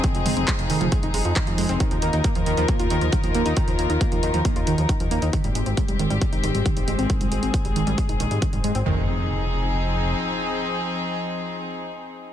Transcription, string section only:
\new Staff \with { instrumentName = "String section" } { \time 4/4 \key f \minor \tempo 4 = 136 << { <f aes'>1 | <ees bes'>1~ | <ees bes'>1 | g'1 |
aes'1 | <f c' ees' aes'>1~ | <f c' ees' aes'>1 | } \\ { <c' ees'>1 | f'1~ | f'1 | <aes c'>1~ |
<aes c'>1 | r1 | r1 | } >> }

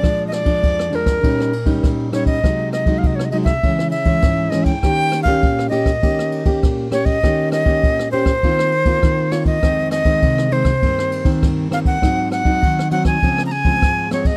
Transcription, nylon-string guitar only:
\new Staff \with { instrumentName = "Nylon-string guitar" } { \time 4/4 \key ees \mixolydian \tempo 4 = 100 << { <f aes d'>8. <f aes d'>8. <f aes d'>8 <g des' ees'>8 r16 <g des' ees'>8. <g des' ees'>8 | <ges aes ees'>8. <ges aes ees'>8. <ges aes ees'>16 r16 <fes aes des'>8 r16 <fes aes des'>8. <fes aes des'>16 r16 | <bes des' g'>8. <bes des' g'>8. <bes des' g'>16 r16 <bes des' g'>8. <bes des' g'>8. <bes des' g'>8 | <bes des' g'>8. <bes des' g'>8. <bes des' g'>16 r16 <bes c' f'>8 r16 <bes c' f'>8. <bes c' f'>8 |
<ees aes c'>8. <ees aes c'>8. <ees aes c'>16 r16 <ees bes c'>8. <ees bes c'>8. <ees bes c'>8 | <ges c' ees'>8. <ges c' ees'>8. <ges c' ees'>8 <f aes c'>8 r16 <f aes c'>8. <f aes c'>16 r16 | } \\ { bes,4 f,4 bes,4 bes,4 | c4 c4 des4 aes,4 | ees4 bes,4 ees4 bes,4 | ees4 bes,4 ees4 ees4 |
f,4 c4 g,4 g,4 | aes,4 ees4 des4 aes,4 | } >> }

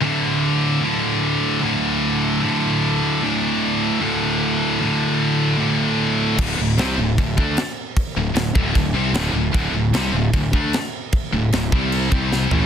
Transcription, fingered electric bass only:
\new Staff \with { instrumentName = "Fingered electric bass" } { \clef bass \time 4/4 \key c \mixolydian \tempo 4 = 152 r1 | r1 | r1 | r1 |
d,,8 d,,8 c,8 d,,8 d,,8 d,8 r4 | r8 d,,8 d,,8 d,,8 d,,8 c,8 d,,8 d,,8 | d,,8 d,,8 c,8 d,,8 d,,8 d,8 r4 | r8 d,,8 d,,8 c,4 c,4 a,,8 | }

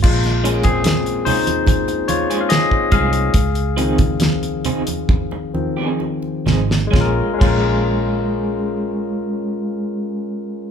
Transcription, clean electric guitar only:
\new Staff \with { instrumentName = "Clean electric guitar" } { \time 4/4 \key bes \minor \tempo 4 = 67 r8 <aes des' f' aes'>16 r8. <aes des' f' aes'>16 r4 <aes des' f' aes'>16 r8 <aes des' f' aes'>16 r16 | r8 <f c' ees' aes'>16 r8. <f c' ees' aes'>16 r4 <f c' ees' aes'>16 r8 <f c' ees' aes'>16 r16 | <aes des' f' aes'>16 r16 <aes des' f' aes'>2.~ <aes des' f' aes'>8 | }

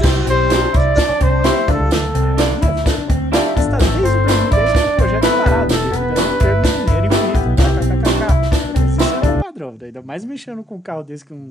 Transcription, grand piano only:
\new Staff \with { instrumentName = "Grand piano" } { \time 4/4 \key c \major \tempo 4 = 127 << { <e' g' c''>4. r4. <e' g' c''>8 <d' f' a'>8~ | <d' f' a'>4 r2 <d' f' g'>8 <d' f' a'>8 | <a c' aes' a'>4. r4. <b c' a'>8 <b e' g'>8~ | <b e' g'>4 r2 <b e' a'>8 <b e' g'>8 |
<c' e' f' g'>4. r2 <d' e' f' a'>8 | } \\ { r1 | r1 | r1 | r1 |
r2 r8 <c' a'>8 <b g'>4 | } >> }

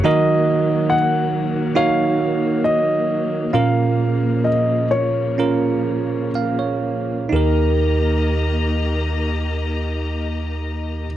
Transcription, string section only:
\new Staff \with { instrumentName = "String section" } { \clef bass \time 4/4 \key ees \minor \tempo 4 = 64 << { bes1~ | bes1 | <ees bes g' ees'' bes''>1 | } \\ { <ees ges>1 | <des f>1 | r1 | } >> }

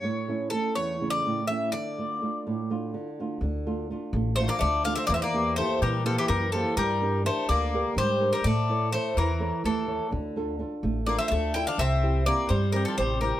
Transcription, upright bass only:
\new Staff \with { instrumentName = "Upright bass" } { \clef bass \time 7/8 \key d \minor \tempo 4 = 125 r2. r8 | r2. r8 | d,4. a,,4 d,4 | e,4. bes,4 fis,4 |
g,4. d,4 gis,4 | a,4. e,4 ees,4 | d,4. a,,4 d,4 | c,4. g,4 a,,4 | }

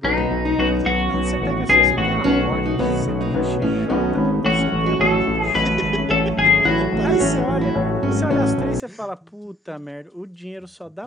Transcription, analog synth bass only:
\new Staff \with { instrumentName = "Analog synth bass" } { \clef bass \time 4/4 \key b \mixolydian \tempo 4 = 109 b,,8 b,,8 b,,8 b,,8 b,,8 a,,8 b,,8 a,,8 | b,,8 b,,8 b,,8 b,,8 b,,8 a,,8 b,,8 gis,,8 | a,,8 a,,8 a,,8 a,,8 a,,8 gis,,8 a,,8 gis,,8 | a,,8 a,,8 a,,8 a,,8 a,,8 gis,,8 a,,8 b,,8 | }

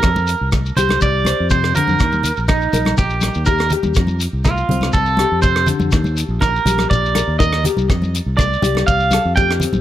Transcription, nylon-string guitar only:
\new Staff \with { instrumentName = "Nylon-string guitar" } { \time 4/4 \key f \mixolydian \tempo 4 = 122 << { r4. g'4 c''4. | r4. bes'4. g'8 g'8 | r4. c'4 g'4. | r4. g'4 bes'8 bes'8 g'8 |
r4. g'4 a'8 g'8 c'8 | } \\ { f,4 a4 r4 c8 d8 | ees4 ees'4 bes,4 ees'4 | f,4 a4 f,4 c8 d8 | ees4 ees'4 bes,4 ees'4 |
f,4 a4 f,4 a4 | } >> }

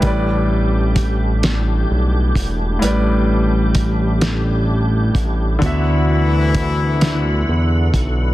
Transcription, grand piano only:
\new Staff \with { instrumentName = "Grand piano" } { \time 6/8 \key a \dorian \tempo 4. = 43 << { g''16 r2 r8. | r2. | r2. | } \\ { <a, g b' d''>2. | <a, g b' d''>2. | <d b fis' e''>2. | } >> }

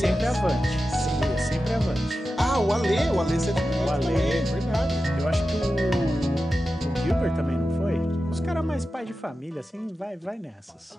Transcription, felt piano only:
\new Staff \with { instrumentName = "Felt piano" } { \time 4/4 \key e \major \tempo 4 = 102 dis''8 gis''4 fis''8 dis''4. r8 | fis''4 e''4 cis''4 cis''8. r16 | e''4 dis''8 cis''4. r4 | e''1 | }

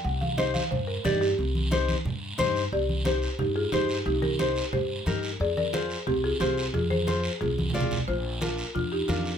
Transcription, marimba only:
\new Staff \with { instrumentName = "Marimba" } { \time 4/4 \key c \minor \tempo 4 = 179 fis''8 f''8 ees''8 f''8 c''8 bes'8 g'8 g'8~ | g'2~ g'8 r4. | <g' d''>4 <g' c''>4 <ees' g'>8 <f' aes'>8 <ees' g'>4 | <ees' g'>8 <g' bes'>8 <g' c''>4 <g' c''>4. r8 |
<aes' d''>8 <bes' d''>8 <aes' c''>4 <c' g'>8 <f' aes'>8 <c' g'>4 | <f' aes'>8 <aes' c''>8 <aes' c''>4 <f' aes'>4. r8 | <f' c''>4 <f' bes'>4 <d' f'>8 <ees' g'>8 <d' f'>4 | }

